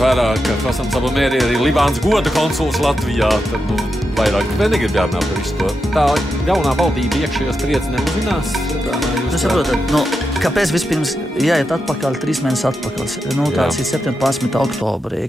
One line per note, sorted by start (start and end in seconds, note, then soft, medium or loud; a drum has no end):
0.00 0.18 G#1 medium
0.00 3.61 C#4 medium
0.00 1.70 G#4 medium
0.00 2.83 F5 medium
0.12 0.20 G#4 medium
0.12 kick loud
0.12 closed hi-hat medium
0.12 high woodblock medium
0.21 0.33 G#1 loud
0.21 0.27 G#3 medium
0.36 0.66 C#2 medium
0.36 0.41 C#4 medium
0.36 kick loud
0.36 snare medium
0.36 closed hi-hat soft
0.45 0.58 G#3 loud
0.45 snare loud
0.45 closed hi-hat medium
0.60 0.63 G#3 medium
0.60 closed hi-hat medium
0.69 1.26 F#1 loud
0.69 0.78 F4 medium
0.69 kick loud
0.69 high woodblock soft
0.84 0.92 G#3 medium
0.84 closed hi-hat soft
0.93 1.02 A#3 medium
0.93 kick loud
0.93 closed hi-hat medium
0.93 high woodblock medium
1.03 3.60 F#4 medium
1.07 1.13 A#3 medium
1.07 closed hi-hat medium
1.16 1.30 A#4 medium
1.16 kick loud
1.31 1.34 A#3 medium
1.31 closed hi-hat soft
1.31 high woodblock medium
1.40 1.52 F#1 medium
1.40 1.49 F4 medium
1.40 kick loud
1.40 snare loud
1.40 closed hi-hat medium
1.55 1.62 A#3 loud
1.55 closed hi-hat soft
1.55 high woodblock medium
1.64 1.97 C#2 medium
1.64 1.69 A#3 medium
1.79 1.84 F#4 medium
1.79 kick soft
1.79 kick medium
1.79 closed hi-hat soft
1.85 2.01 A#3 medium
1.85 kick medium
1.85 closed hi-hat medium
1.85 high woodblock medium
2.03 2.10 F#1 medium
2.03 2.08 A#3 medium
2.03 kick loud
2.03 closed hi-hat medium
2.12 2.31 F#1 loud
2.12 2.21 C#4 medium
2.12 high woodblock medium
2.26 2.34 A#3 medium
2.26 kick loud
2.26 snare medium
2.26 closed hi-hat soft
2.35 2.44 A#3 loud
2.35 snare loud
2.35 closed hi-hat medium
2.50 2.54 F#4 medium
2.50 kick loud
2.50 high woodblock medium
2.59 2.76 C#2 medium
2.59 2.68 F4 medium
2.74 2.81 F#2 loud
2.74 2.80 A#3 loud
2.74 closed hi-hat soft
2.74 high woodblock medium
2.83 3.27 B1 medium
2.83 5.39 D#4 medium
2.83 2.92 F#4 medium
2.83 closed hi-hat medium
2.98 3.05 G#3 medium
2.98 4.74 B4 medium
2.98 kick loud
2.98 closed hi-hat soft
2.98 high woodblock soft
3.02 kick medium
3.07 3.16 G#3 medium
3.07 kick medium
3.14 kick medium
3.22 3.27 F#4 medium
3.22 9.18 G#4 medium
3.22 kick loud
3.22 closed hi-hat soft
3.22 high woodblock medium
3.31 3.42 B1 medium
3.31 3.44 G#4 medium
3.31 snare loud
3.31 closed hi-hat medium
3.45 3.49 G#3 medium
3.45 kick loud
3.45 closed hi-hat medium
3.51 3.99 F#1 medium
3.51 3.64 D#4 medium
3.51 4.73 F#5 medium
3.51 high woodblock soft
3.69 3.77 G#3 loud
3.69 kick loud
3.78 3.84 G#3 medium
3.78 closed hi-hat medium
3.78 high woodblock medium
3.93 3.99 F#4 medium
3.93 closed hi-hat medium
4.02 4.14 F#1 loud
4.02 4.15 G#3 medium
4.02 kick loud
4.17 4.47 B1 medium
4.17 4.22 G#3 medium
4.17 snare medium
4.17 closed hi-hat soft
4.17 high woodblock medium
4.26 4.35 F#4 medium
4.26 kick loud
4.26 snare loud
4.26 closed hi-hat medium
4.41 4.49 G#4 medium
4.41 closed hi-hat medium
4.41 high woodblock medium
4.50 5.07 C#2 loud
4.50 4.55 G#3 medium
4.50 kick soft
4.53 kick medium
4.56 kick medium
4.59 kick medium
4.61 4.70 D#4 medium
4.61 kick medium
4.61 closed hi-hat soft
4.73 4.87 G#3 loud
4.73 11.22 C#4 medium
4.73 kick loud
4.73 closed hi-hat medium
4.73 high woodblock soft
4.88 4.92 G#3 medium
4.88 closed hi-hat soft
4.97 5.06 F4 medium
4.97 high woodblock medium
5.12 5.20 G#3 medium
5.12 kick loud
5.12 closed hi-hat soft
5.21 5.33 C#2 medium
5.21 5.30 G#3 medium
5.21 snare loud
5.21 closed hi-hat medium
5.27 6.64 A#4 medium
5.36 5.42 F4 medium
5.36 11.22 F5 medium
5.36 kick loud
5.36 closed hi-hat soft
5.36 high woodblock medium
5.45 5.78 G#1 medium
5.45 5.59 G#4 medium
5.60 5.63 G#3 medium
5.60 kick loud
5.60 high woodblock medium
5.69 5.78 C#4 medium
5.69 closed hi-hat medium
5.84 5.91 C#2 medium
5.84 5.91 G#3 loud
5.84 kick loud
5.84 closed hi-hat medium
5.92 6.12 C#2 medium
5.92 5.98 G#3 medium
5.92 high woodblock medium
6.07 6.13 F4 medium
6.07 snare medium
6.07 closed hi-hat soft
6.16 6.28 C#2 medium
6.16 6.30 G#3 medium
6.16 kick loud
6.16 snare loud
6.16 closed hi-hat medium
6.16 high woodblock medium
6.31 6.61 C#2 medium
6.31 6.37 G#3 medium
6.31 closed hi-hat medium
6.40 6.49 F4 medium
6.40 kick loud
6.55 6.63 G#4 medium
6.55 closed hi-hat soft
6.55 high woodblock medium
6.64 7.08 C#2 medium
6.64 6.69 G#3 medium
6.64 kick loud
6.64 closed hi-hat medium
6.71 closed hi-hat medium
6.79 6.84 C#4 medium
6.79 closed hi-hat medium
6.79 high woodblock medium
6.83 8.55 B4 medium
6.83 closed hi-hat soft
6.88 7.01 G#3 loud
6.88 kick loud
7.03 7.06 G#3 medium
7.03 closed hi-hat soft
7.12 7.23 C#2 medium
7.12 7.21 F4 medium
7.12 snare loud
7.12 closed hi-hat medium
7.12 high woodblock medium
7.26 7.34 G#3 medium
7.26 kick loud
7.26 closed hi-hat medium
7.35 7.80 G#1 medium
7.35 7.44 G#3 medium
7.35 high woodblock medium
7.50 7.56 F4 medium
7.50 kick loud
7.59 7.73 G#4 medium
7.59 closed hi-hat medium
7.74 7.77 G#3 medium
7.74 kick loud
7.74 closed hi-hat medium
7.74 high woodblock medium
7.83 7.95 G#1 loud
7.83 7.92 C#4 medium
7.98 8.27 C#2 medium
7.98 8.05 G#3 loud
7.98 kick loud
7.98 snare medium
7.98 closed hi-hat soft
7.98 high woodblock medium
8.07 8.12 G#3 medium
8.07 snare loud
8.07 closed hi-hat medium
8.22 8.27 F4 medium
8.22 closed hi-hat medium
8.31 8.88 F#1 medium
8.31 8.44 G#3 medium
8.31 kick loud
8.31 high woodblock medium
8.45 8.51 G#3 medium
8.45 closed hi-hat soft
8.55 8.64 F#4 medium
8.55 closed hi-hat medium
8.55 high woodblock medium
8.69 8.78 A#4 medium
8.69 closed hi-hat medium
8.78 8.84 A#3 medium
8.93 8.99 F4 medium
8.93 closed hi-hat soft
8.93 high woodblock medium
9.02 9.14 F#1 medium
9.02 9.15 A#3 loud
9.02 11.22 A#4 medium
9.02 snare loud
9.02 closed hi-hat medium
9.17 9.20 A#3 medium
9.17 closed hi-hat medium
9.17 high woodblock medium
9.23 9.59 C#2 medium
9.23 12.35 F#4 medium
9.23 9.35 F#4 medium
9.41 9.48 A#3 medium
9.41 closed hi-hat soft
9.50 9.59 A#3 medium
9.50 closed hi-hat medium
9.50 high woodblock medium
9.64 9.72 F#1 medium
9.64 9.70 F#4 medium
9.64 snare medium
9.64 closed hi-hat medium
9.73 9.93 F#1 loud
9.73 9.87 A#4 medium
9.73 high woodblock medium
9.88 9.92 A#3 medium
9.88 snare medium
9.88 closed hi-hat soft
9.97 10.06 F4 medium
9.97 cross-stick medium
9.97 snare medium
9.97 closed hi-hat medium
10.05 snare medium
10.12 10.20 A#3 loud
10.12 cross-stick medium
10.12 snare loud
10.12 closed hi-hat medium
10.12 high woodblock medium
10.21 10.38 C#2 medium
10.21 10.27 A#3 medium
10.21 cross-stick medium
10.36 10.43 F#2 loud
10.36 10.41 F#4 medium
10.36 cross-stick medium
10.36 closed hi-hat soft
10.36 high woodblock medium
10.45 10.50 G#3 medium
10.45 12.36 B3 medium
10.45 closed hi-hat medium
10.60 10.65 F#4 medium
10.60 closed hi-hat medium
10.69 10.82 G#3 medium
10.83 10.89 G#3 medium
10.83 closed hi-hat soft
10.93 11.02 F#4 medium
10.93 closed hi-hat medium
11.07 11.16 G#4 medium
11.07 closed hi-hat medium
11.16 11.22 G#3 medium
11.31 11.37 D#4 medium
11.31 14.82 G#4 medium
11.31 13.13 D#5 medium
11.40 11.53 G#3 medium
11.40 closed hi-hat medium
11.55 11.58 G#3 medium
11.55 closed hi-hat medium
11.64 11.73 F#4 medium
11.79 11.86 G#3 medium
11.88 11.97 G#3 medium
11.88 closed hi-hat medium
12.03 12.08 F#4 medium
12.03 closed hi-hat medium
12.12 12.25 G#4 medium
12.26 12.30 G#3 medium
12.35 14.26 C#3 medium
12.35 12.44 C#4 medium
12.35 closed hi-hat medium
12.50 12.58 G#3 loud
12.50 closed hi-hat medium
12.59 12.65 G#3 medium
12.74 12.80 F4 medium
12.74 closed hi-hat soft
12.83 12.96 G#3 medium
12.83 closed hi-hat medium
12.92 14.26 A#3 medium
12.98 13.03 G#3 medium
12.98 closed hi-hat medium
13.06 13.16 F4 medium
13.06 14.82 C#5 medium
13.22 14.82 F4 medium
13.22 13.30 G#4 medium
13.22 closed hi-hat soft
13.31 13.36 G#3 medium
13.31 closed hi-hat medium
13.45 13.51 C#4 medium
13.45 closed hi-hat medium
13.54 13.68 G#3 medium
13.69 13.73 G#3 medium
13.78 13.87 F4 medium
13.78 closed hi-hat medium
13.93 14.01 G#3 medium
13.93 closed hi-hat medium
14.02 14.11 G#3 medium
14.17 14.22 F4 medium
14.21 closed hi-hat soft
14.26 14.82 B3 medium
14.26 14.39 G#4 medium
14.26 closed hi-hat medium
14.41 14.44 G#3 medium
14.41 closed hi-hat medium
14.50 14.59 C#4 medium
14.64 14.72 G#3 medium
14.64 closed hi-hat soft
14.73 14.79 G#3 medium
14.73 closed hi-hat medium